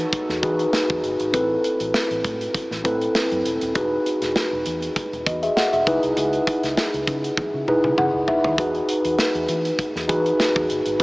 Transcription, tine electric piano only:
0.00 0.42 D#4 medium
0.00 0.43 F#4 medium
0.00 0.43 G#4 medium
0.00 0.44 B4 medium
0.42 0.98 D#4 medium
0.42 0.98 F#4 medium
0.42 0.98 G#4 medium
0.42 0.99 B4 medium
1.33 2.07 C4 medium
1.33 2.08 E4 medium
1.33 2.08 A4 medium
1.33 2.08 B4 medium
2.84 3.40 C4 medium
2.84 3.40 E4 medium
2.84 3.40 A4 medium
2.84 3.40 B4 medium
3.75 4.49 D#4 medium
3.75 4.49 F#4 medium
3.75 4.50 G#4 medium
3.75 4.50 B4 medium
5.27 5.42 F#4 soft
5.27 5.42 D#5 medium
5.43 5.56 G#4 medium
5.43 5.56 E5 medium
5.56 5.72 F#5 medium
5.73 5.86 G#4 soft
5.73 6.01 E5 medium
5.87 6.84 D#4 medium
5.87 6.84 E4 medium
5.87 6.84 G#4 medium
5.87 6.84 B4 medium
7.68 8.23 D#4 medium
7.68 8.23 E4 medium
7.68 8.24 G#4 medium
7.68 8.24 B4 medium
7.98 8.26 F#5 medium
8.28 8.56 E5 medium
8.58 9.32 D#4 medium
8.58 9.32 F#4 medium
8.58 9.33 G#4 medium
8.58 9.33 B4 medium
10.08 10.64 D#4 medium
10.08 10.64 F#4 medium
10.08 10.64 G#4 medium
10.08 10.64 B4 medium
10.99 11.02 C4 medium

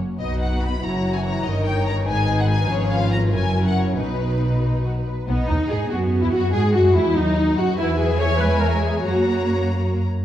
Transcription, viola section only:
0.20 0.79 F#3 soft
0.20 0.79 D#4 soft
0.84 1.14 F#3 soft
0.84 1.46 E4 soft
1.15 1.46 E3 soft
1.46 2.07 D#3 soft
1.46 2.07 D#4 medium
2.08 2.69 D#3 medium
2.08 2.69 D#4 medium
2.69 3.32 F3 medium
2.69 3.32 C#4 medium
3.33 3.97 F#3 medium
3.33 3.97 C#4 medium
3.99 5.06 F#3 soft
3.99 5.08 D#4 soft
5.29 5.48 B3 medium
5.49 5.70 D#4 medium
5.70 5.91 G#4 medium
5.91 6.22 F#4 medium
6.21 6.32 E4 medium
6.32 6.54 F#4 medium
6.53 6.74 G#4 medium
6.74 6.95 F#4 medium
6.94 7.16 E4 medium
7.15 7.57 D#4 medium
7.58 7.66 F#4 medium
7.79 7.99 E4 loud
8.00 8.20 G#4 medium
8.21 8.41 C#5 loud
8.41 8.62 B4 medium
8.62 8.83 A#4 medium
8.83 9.04 G#4 medium
9.03 9.67 F#4 medium

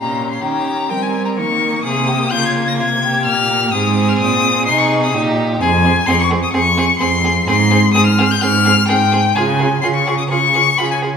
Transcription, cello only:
0.00 0.41 A#2 medium
0.43 0.91 D#3 medium
0.90 1.39 G3 medium
1.37 1.84 D#3 medium
1.85 2.31 C3 medium
2.32 2.80 C#3 medium
2.79 3.28 C3 medium
3.26 3.73 A#2 medium
3.73 4.19 G#2 loud
4.20 4.69 A#2 medium
4.67 5.15 C3 medium
5.14 5.60 A#2 medium
5.61 6.02 F2 loud
6.07 6.48 F2 loud
6.53 6.95 F2 medium
7.00 7.42 F2 medium
7.47 7.89 G#2 loud
7.95 8.36 G#2 medium
8.41 8.83 G#2 loud
8.89 9.30 G#2 medium
9.36 9.77 C#3 loud
9.83 10.25 C#3 medium
10.30 10.73 C#3 medium
10.79 11.17 C#3 medium

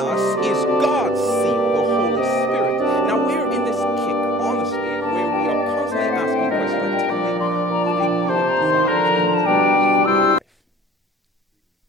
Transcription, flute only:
0.09 0.38 C6 soft
0.38 0.67 A5 soft
0.68 0.97 A5 soft
1.27 1.87 G5 soft
1.88 2.17 G5 soft
2.18 2.48 G5 medium
2.49 2.79 G5 soft
2.81 3.11 A5 soft
3.12 3.43 A5 soft
3.44 3.76 G5 soft
3.78 4.40 G5 soft
4.41 4.71 G5 soft
5.01 5.35 A5 medium
5.33 5.50 G5 medium
5.49 5.64 D#5 soft
5.63 5.92 D5 medium
5.92 6.11 E5 medium
6.12 6.18 F#5 soft
6.31 6.50 G5 medium
6.51 6.57 D#5 medium
6.72 6.78 F5 soft
6.92 7.11 G5 medium
7.40 7.47 C6 medium
7.71 7.85 A#5 medium
7.86 7.92 A5 medium
8.00 8.06 G5 medium
8.28 8.50 A5 medium
8.49 8.67 A#5 medium
8.68 8.90 C6 medium
8.89 9.35 A#5 medium
9.34 9.48 A5 medium
9.46 10.06 G5 medium
10.05 10.38 E6 medium

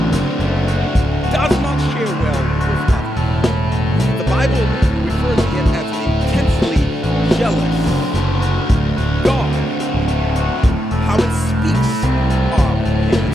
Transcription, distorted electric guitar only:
0.00 0.39 D2 medium
0.00 1.23 D3 medium
0.00 0.12 C4 medium
0.00 0.67 F#4 medium
0.12 1.50 C4 medium
0.40 2.33 A3 medium
0.68 1.22 F#4 medium
0.96 2.34 D2 medium
1.23 2.60 F#4 medium
1.51 2.06 C4 medium
1.79 2.89 D3 medium
2.06 3.45 C4 medium
2.33 3.72 A3 medium
2.61 2.89 F#4 medium
2.90 4.27 A2 medium
3.17 4.54 A4 medium
3.45 3.98 E4 medium
3.72 5.65 A3 medium
3.99 5.36 E4 medium
4.27 6.20 C4 medium
4.54 5.10 A4 medium
4.83 6.21 A2 medium
5.10 6.47 A4 medium
5.38 5.91 E4 medium
5.66 7.58 A3 medium
5.93 6.76 E4 medium
6.21 6.78 C4 medium
6.48 7.03 A4 medium
6.75 8.14 D2 medium
7.03 8.39 F#4 medium
7.30 7.85 C4 medium
7.58 8.97 D3 medium
7.85 9.24 C4 medium
8.13 10.07 A3 medium
8.41 8.96 F#4 medium
8.68 10.07 D2 medium
8.97 10.34 F#4 medium
9.25 9.81 C4 medium
9.52 10.63 D3 medium
9.81 11.19 C4 medium
10.08 11.47 A3 medium
10.36 10.63 F#4 medium
10.63 12.02 A2 medium
10.92 12.30 A4 medium
11.19 11.73 E4 medium
11.47 12.85 A3 medium
11.74 13.12 E4 medium
12.03 13.34 C4 medium
12.30 12.84 A4 medium
12.58 13.34 A2 medium
12.85 13.34 A4 medium
13.13 13.34 E4 medium

